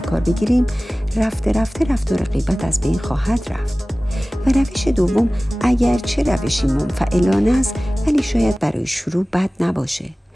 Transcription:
0.04 analog synth lead G#3, kick, closed hi-hat
0.15 sub bass G#1
0.25 sub bass G#1, analog synth lead G#3, open hi-hat
0.36 analog synth lead A3, closed hi-hat
0.47 kick, closed hi-hat
0.58 sub bass G#1, analog synth lead G#4
0.68 sub bass G#1, analog synth lead G#3, open hi-hat
0.79 analog synth lead G#3, closed hi-hat
0.90 kick, closed hi-hat
1.01 sub bass G#1, analog synth lead G#3
1.11 sub bass G#1, analog synth lead A3, open hi-hat
1.22 closed hi-hat
1.32 analog synth lead G#4, kick, closed hi-hat
1.44 sub bass G#1, analog synth lead G#3
1.54 sub bass G#1, analog synth lead G#3, open hi-hat
1.65 closed hi-hat
1.75 analog synth lead G#3, kick, closed hi-hat
1.86 sub bass G#1, analog synth lead A3
1.97 sub bass G#1, open hi-hat
2.08 analog synth lead G#4, closed hi-hat
2.18 analog synth lead G#3, kick, closed hi-hat
2.29 sub bass G#1, analog synth lead G#3
2.39 sub bass G#1, open hi-hat
2.51 analog synth lead G#3, closed hi-hat
2.61 analog synth lead A3, kick, closed hi-hat
2.72 sub bass G#1
2.82 sub bass G#1, analog synth lead G#4, kick, open hi-hat
2.94 analog synth lead G#3, closed hi-hat
3.04 analog synth lead G#3, kick, closed hi-hat
3.15 sub bass G#1
3.25 sub bass G#1, analog synth lead G#3, open hi-hat
3.36 analog synth lead A3, closed hi-hat
3.47 kick, closed hi-hat
3.58 sub bass G#1, analog synth lead G#4
3.68 sub bass G#1, analog synth lead G#3, open hi-hat
3.79 analog synth lead G#3, closed hi-hat
3.89 kick, closed hi-hat
4.01 sub bass G#1, analog synth lead G#3
4.11 sub bass G#1, analog synth lead A3, open hi-hat
4.22 closed hi-hat
4.32 analog synth lead G#4, kick, closed hi-hat
4.43 sub bass G#1, analog synth lead G#3
4.54 sub bass G#1, analog synth lead G#3, open hi-hat
4.65 closed hi-hat
4.75 analog synth lead G#3, kick, closed hi-hat
4.86 sub bass G#1, analog synth lead A3
4.97 sub bass G#1, open hi-hat
5.08 analog synth lead G#4, closed hi-hat
5.18 analog synth lead G#3, kick, closed hi-hat
5.29 sub bass G#1, analog synth lead G#3
5.39 sub bass G#1, open hi-hat
5.51 analog synth lead G#3, closed hi-hat
5.61 analog synth lead A3, kick, closed hi-hat
5.72 sub bass G#1
5.82 sub bass G#1, analog synth lead G#4, open hi-hat
5.94 analog synth lead G#3, closed hi-hat
6.04 analog synth lead G#3, kick, closed hi-hat
6.15 sub bass G#1
6.25 sub bass G#1, analog synth lead G#3, kick, open hi-hat
6.37 analog synth lead G#3, closed hi-hat
6.47 kick, closed hi-hat
6.58 sub bass G#1, analog synth lead A3
6.68 sub bass G#1, analog synth lead D#4, open hi-hat
6.79 analog synth lead G#3, closed hi-hat
6.90 analog synth lead G#3, kick, closed hi-hat
7.01 sub bass G#1, analog synth lead G#3, cross-stick
7.11 sub bass G#1, analog synth lead G#3, open hi-hat
7.22 analog synth lead A3, closed hi-hat
7.32 kick, snare, closed hi-hat
7.44 sub bass G#1, analog synth lead G#4
7.54 sub bass G#1, analog synth lead G#3, cross-stick, open hi-hat
7.65 analog synth lead G#3, closed hi-hat
7.75 analog synth lead G#3, kick, closed hi-hat
7.86 sub bass G#1, analog synth lead G#3
7.97 sub bass G#1, analog synth lead A3, open hi-hat
8.08 closed hi-hat
8.18 analog synth lead G#4, kick, snare, closed hi-hat
8.29 sub bass G#1, analog synth lead G#3
8.39 sub bass G#1, analog synth lead G#3, open hi-hat
8.51 analog synth lead G#3, closed hi-hat

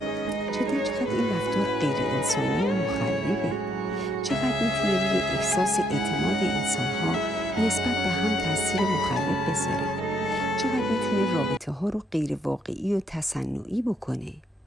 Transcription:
Already playing: grand piano D#3 F#3 G#3 D#4 G#4, ambient pad G#3 G#4 B4, cello C#4, violin D#5
0.06 grand piano G#4
0.27 grand piano G#3, cello D#4
0.47 grand piano F#3, violin B4
0.67 grand piano G#3, violin C#5
0.88 grand piano G#4
1.07 grand piano A2, ambient pad F#3 C#5 G#5, cello F#4, violin B4
1.29 grand piano F#4
1.47 grand piano C#4, cello E4
1.67 grand piano F#4
1.86 grand piano G#3, cello D#4
2.08 grand piano F#3
2.28 grand piano A3, violin A4
2.48 grand piano F#4
2.69 grand piano A2, cello C#4, violin C#5
2.89 grand piano C#4
3.10 grand piano G#3, cello E4
3.29 grand piano F#4
3.51 grand piano G#3, cello F#4
3.71 grand piano F#3
3.90 grand piano G#3
4.10 grand piano F#4
4.29 grand piano C#2, ambient pad G#3 G#4 C#5, cello G#4, violin E5
4.50 grand piano G#4
4.70 grand piano C#4
4.91 grand piano G#4
5.11 grand piano G#3
5.32 grand piano F#3
5.52 grand piano G#3, violin G#5
5.73 grand piano G#4
5.93 grand piano G#2, cello E4, violin F#5
6.13 grand piano G#4
6.34 grand piano C#4, cello D#4
6.55 grand piano G#4
6.74 grand piano G#3, cello C#4
6.94 grand piano F#3
7.14 grand piano G#3, cello E4, violin E5
7.35 grand piano G#4
7.55 grand piano F#2, ambient pad F#3 F#4 C#5, cello D#4, violin F#5
7.77 grand piano G#4
7.96 grand piano C#4, cello C#4
8.16 grand piano G#4
8.38 grand piano A3, cello D#4
8.57 grand piano G#3
8.78 grand piano A3, violin B5
8.98 grand piano G#4
9.16 grand piano C#3, cello C#4, violin A5
9.39 grand piano G#3
9.60 grand piano C#4
9.80 grand piano G#4
9.98 grand piano A3, cello D#4, violin A4
10.21 grand piano G#3
10.40 grand piano A3, cello C#4
10.61 grand piano G#4
10.79 grand piano G#2, cello B3, ambient pad B3 B4 G#5, violin B4
11.01 grand piano G#4
11.21 grand piano B3
11.42 grand piano G#4

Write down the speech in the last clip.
جدا چقدر این رفتار غیر انسانی و مخربه. چقدر می‌تونه روی احساس اعتماد انسانها نسبت به هم تاثیر مخرب بذاره. چقدر می‌تونه رابطه ها رو غیر واقعی و تصنعی بکنه؟